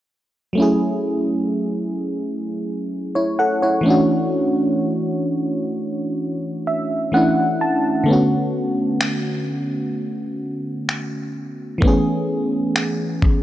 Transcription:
0.53 F#3 A3
0.58 C#4 E4
0.62 G#4
3.15 E4 C#5
3.39 A4 F#5
3.62 E4 C#5
3.81 E3 A3
3.86 C#4 D4
3.90 F#4
6.67 E5
7.12 E3 A3 C#4 D4 F#5
7.16 E4
7.61 A5
8.04 D3 A3
8.08 B3 C#4
8.13 F#4
9.01 finger snap
10.89 finger snap
11.78 E3 A3, kick
11.83 B3 C#4
11.87 G#4
12.76 finger snap
13.22 kick

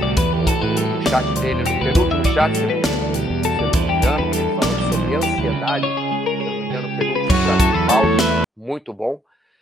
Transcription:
Already playing: A2 D3 A3 F#4 C5
0.02 C2 D5
0.17 E2 E3 B4, kick, closed hi-hat
0.33 G4
0.47 F#4 A4, kick, closed hi-hat
0.62 A2 B4
0.77 G3 A4, closed hi-hat
1.06 D2 D5, snare, closed hi-hat
1.36 B2 C5, closed hi-hat
1.52 E2
1.66 F#4 G4, closed hi-hat
1.81 D2 B4
1.95 E2 E3, kick, closed hi-hat
2.11 E5
2.24 F#4 D5, kick, closed hi-hat
2.40 A2 A4
2.55 G3, closed hi-hat
2.70 B4
2.84 D2 A4 D5, snare, closed hi-hat
3.14 B2 G4, closed hi-hat
3.30 E2
3.43 F#4 A4, closed hi-hat
3.59 D2 D5
3.73 E2 E3 G3 D4 E4 B4 C5, kick, closed hi-hat
3.89 G4
4.02 E4 A4, kick, closed hi-hat
4.18 E2 B4
4.32 G3 A4, closed hi-hat
4.62 B1 A4 D5, snare, closed hi-hat
4.78 C5
4.92 E3 C5, closed hi-hat
5.08 E2
5.21 E4 G4, closed hi-hat
5.38 D2 B4
5.52 C#3
5.68 D#5
5.83 F4 C#5
5.97 G#4
6.12 G#3
6.26 A#4
6.40 G#4 C#5
6.70 C#3 G4
7.01 F4 G#4
7.16 B4
7.30 F#2 F#3 E4 F#4 C#5, kick, crash
7.45 A4
7.60 E4 A4, kick, closed hi-hat
7.73 E2 A4 B4
7.88 A3 E4 A4 C#5, closed hi-hat
8.04 E2
8.19 A4 B4 E5, snare, closed hi-hat

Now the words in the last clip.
no, no chat dele, no penúltimo chat, se não, se não me engano, ele falando sobre ansiedade, se não me engano, penúltimo chat do Paulo, muito bom,